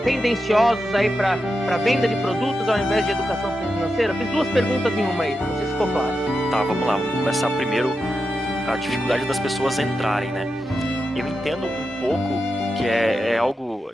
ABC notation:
X:1
M:6/8
L:1/8
Q:3/8=45
K:Gmix
V:1 name="Violin"
e d e f2 g- | g2 f e2 f | ^f2 b a3 | g2 a g2 z |
e d e f2 d |]
V:2 name="Cello"
G3 D3 | E3 G3 | A6 | G6 |
C3 D3 |]
V:3 name="Viola"
G6 | E6 | D3 D3 | D3 D3 |
C3 B,3 |]
V:4 name="Grand piano" clef=bass
B,,, G, B,, G, B,, G | C,, G, G,, G, G,, G | C,, ^F, C, F, C, D | B,,, G, B,, G, B,, D |
A,,, G, [Ec] G,, G, [GB] |]